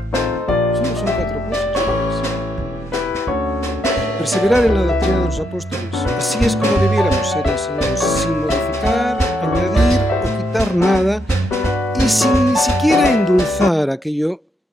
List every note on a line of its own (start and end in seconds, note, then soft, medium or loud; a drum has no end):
0.00 0.32 A1 medium
0.13 0.33 D#3 medium
0.13 0.33 A3 medium
0.13 0.33 C4 soft
0.13 0.47 D#4 medium
0.13 0.33 F4 medium
0.13 0.47 A4 medium
0.13 0.49 C5 medium
0.13 snare medium
0.13 hi-hat pedal medium
0.35 muted upright bass stroke soft
0.48 1.15 A#1 medium
0.48 1.45 F3 medium
0.48 1.45 A#3 medium
0.48 1.45 D4 medium
0.48 1.15 F4 medium
0.48 1.07 G4 medium
0.48 0.81 D5 loud
0.48 brush sweep soft
0.48 kick soft
0.84 snare medium
0.84 hi-hat pedal soft
0.96 1.05 D#5 medium
1.05 1.73 G4 medium
1.05 1.55 E5 loud
1.05 snare soft
1.18 1.84 F1 medium
1.18 brush sweep soft
1.18 kick soft
1.52 1.75 D5 medium
1.52 snare medium
1.52 hi-hat pedal medium
1.75 2.76 E4 medium
1.75 1.87 G4 medium
1.75 2.75 C#5 medium
1.75 snare medium
1.75 ride medium
1.87 2.53 A1 medium
1.87 2.84 E3 medium
1.87 2.85 A3 medium
1.87 2.85 C#4 medium
1.87 2.85 G4 medium
1.87 brush sweep soft
2.23 snare medium
2.23 hi-hat pedal soft
2.58 3.10 E1 medium
2.58 brush sweep soft
2.58 kick soft
2.92 3.26 E4 medium
2.92 3.25 G4 medium
2.92 3.28 B4 medium
2.92 snare medium
2.92 hi-hat pedal soft
3.14 muted upright bass stroke soft
3.14 snare soft
3.27 3.80 D2 medium
3.27 4.24 D3 medium
3.27 4.24 A3 soft
3.27 4.25 C#4 soft
3.27 4.25 F#4 medium
3.27 3.85 A4 medium
3.27 3.80 C#5 medium
3.27 brush sweep soft
3.27 kick soft
3.62 snare medium
3.62 hi-hat pedal soft
3.84 4.32 A4 medium
3.84 4.51 C#5 medium
3.84 4.33 E5 loud
3.84 muted upright bass stroke soft
3.84 snare medium
3.84 ride medium
3.97 4.40 A2 medium
3.97 brush sweep soft
4.32 4.65 F#4 medium
4.32 4.65 A4 medium
4.32 4.64 D5 medium
4.32 snare medium
4.32 hi-hat pedal medium
4.43 4.54 F#2 medium
4.54 4.65 C2 medium
4.54 snare soft
4.67 5.33 C#2 medium
4.67 5.33 E4 medium
4.67 4.89 G4 medium
4.67 4.87 B4 medium
4.67 brush sweep soft
4.67 kick soft
4.89 5.01 G4 medium
4.89 5.34 B4 medium
4.89 5.89 E5 loud
5.02 5.21 E3 medium
5.02 5.21 B3 medium
5.02 5.21 C#4 medium
5.02 5.21 G4 medium
5.02 snare medium
5.02 hi-hat pedal medium
5.37 6.03 F#2 medium
5.37 brush sweep soft
5.37 kick soft
5.71 snare medium
5.71 hi-hat pedal soft
5.93 6.05 D3 medium
5.93 6.05 B3 medium
5.93 6.05 C#4 medium
5.93 6.05 A4 medium
6.05 6.40 B2 medium
6.05 6.72 D4 medium
6.05 6.63 F#4 medium
6.05 6.58 B4 medium
6.05 brush sweep soft
6.05 kick soft
6.05 snare soft
6.18 snare soft
6.30 snare soft
6.41 6.75 A2 medium
6.41 kick soft
6.41 snare medium
6.41 hi-hat pedal medium
6.62 6.74 D3 medium
6.62 6.74 B3 medium
6.62 6.74 C#4 medium
6.62 7.29 F#4 medium
6.62 6.74 A4 medium
6.62 6.98 C#5 medium
6.62 snare medium
6.62 ride medium
6.76 7.09 G2 medium
6.76 brush sweep soft
6.98 7.43 C#5 medium
6.98 7.43 D5 medium
6.98 7.33 A5 loud
7.11 7.44 F#2 medium
7.11 kick soft
7.11 snare medium
7.11 hi-hat pedal medium
7.31 7.36 F#5 medium
7.45 7.79 E2 medium
7.45 8.01 G4 medium
7.45 8.12 B4 medium
7.45 7.77 E5 loud
7.45 brush sweep soft
7.45 kick soft
7.45 snare soft
7.78 8.14 B1 medium
7.78 8.02 D5 medium
7.78 kick soft
7.78 snare medium
7.78 hi-hat pedal medium
8.00 8.14 E3 medium
8.00 8.14 A3 medium
8.00 8.14 C#4 medium
8.00 8.69 E4 medium
8.00 8.14 G4 medium
8.00 8.45 C#5 medium
8.15 8.49 A1 medium
8.15 brush sweep soft
8.15 kick soft
8.15 snare soft
8.49 8.84 C#2 medium
8.49 8.83 G4 medium
8.49 8.83 C#5 medium
8.49 8.82 E5 loud
8.49 kick soft
8.49 snare medium
8.49 hi-hat pedal medium
8.72 snare soft
8.83 9.18 D2 medium
8.83 9.20 A4 medium
8.83 9.20 C#5 medium
8.83 9.17 F#5 medium
8.83 brush sweep soft
8.83 kick soft
8.83 snare soft
9.18 9.53 E2 medium
9.18 9.76 A4 medium
9.18 9.51 C#5 medium
9.18 9.55 F#5 medium
9.18 kick soft
9.18 snare medium
9.18 hi-hat pedal medium
9.42 9.53 E3 medium
9.42 9.54 C#4 medium
9.42 9.54 D4 medium
9.42 9.54 F#4 medium
9.52 9.88 F#2 medium
9.52 10.21 E4 medium
9.52 9.76 F#4 medium
9.52 9.74 C#5 medium
9.52 brush sweep soft
9.52 kick soft
9.52 snare soft
9.75 10.22 F#4 medium
9.75 10.21 A4 medium
9.75 10.11 D5 loud
9.75 kick medium
9.75 crash medium
9.89 10.23 G2 medium
9.89 hi-hat pedal medium
10.09 10.77 G4 medium
10.09 10.77 C5 medium
10.09 10.76 E5 medium
10.24 10.58 A2 medium
10.24 brush sweep soft
10.24 kick soft
10.24 snare soft
10.59 10.79 E2 medium
10.59 kick soft
10.59 snare medium
10.59 hi-hat pedal soft
10.80 10.92 F#3 medium
10.80 10.92 C4 medium
10.80 10.93 D4 medium
10.80 10.93 A4 medium
10.80 muted upright bass stroke soft
10.80 snare medium
10.94 11.28 D2 medium
10.94 brush sweep soft
10.94 kick soft
10.94 snare soft
11.29 11.49 F#2 medium
11.29 kick soft
11.29 snare medium
11.29 hi-hat pedal medium
11.50 11.62 G3 medium
11.50 11.62 B3 medium
11.50 11.62 F#4 medium
11.50 11.62 B4 medium
11.50 muted upright bass stroke soft
11.50 snare soft
11.64 11.98 G2 medium
11.64 12.30 D4 medium
11.64 12.19 F#4 medium
11.64 12.17 B4 medium
11.64 brush sweep soft
11.64 kick soft
11.64 snare soft
11.99 12.33 A2 loud
11.99 kick soft
11.99 snare medium
11.99 hi-hat pedal medium
12.20 12.32 G3 medium
12.20 12.32 B3 medium
12.20 12.32 F#4 medium
12.20 12.32 A4 medium
12.20 12.57 C#5 loud
12.20 snare soft
12.34 12.54 G2 medium
12.34 brush sweep soft
12.34 kick soft
12.34 snare soft
12.45 snare soft
12.55 13.01 D5 medium
12.55 12.89 F#5 medium
12.55 12.91 A5 loud
12.55 muted upright bass stroke soft
12.55 snare soft
12.68 12.89 F#2 medium
12.68 kick soft
12.68 snare medium
12.68 hi-hat pedal medium
12.90 13.02 E3 medium
12.90 13.02 G3 medium
12.90 13.02 D4 medium
12.90 13.02 F#4 medium
12.90 13.03 F#5 loud
12.90 muted upright bass stroke soft
12.90 snare soft
13.04 13.37 E2 medium
13.04 13.61 G4 medium
13.04 13.68 B4 medium
13.04 13.36 E5 loud
13.04 brush sweep soft
13.04 kick soft
13.04 snare soft
13.38 13.68 C#2 medium
13.38 13.61 D5 medium
13.38 kick soft
13.38 snare medium
13.38 hi-hat pedal medium
13.60 13.68 D#3 medium
13.60 13.68 G3 medium
13.60 13.68 C#4 medium
13.60 13.68 F4 medium
13.60 13.68 G4 medium
13.60 13.68 C#5 medium
13.60 snare soft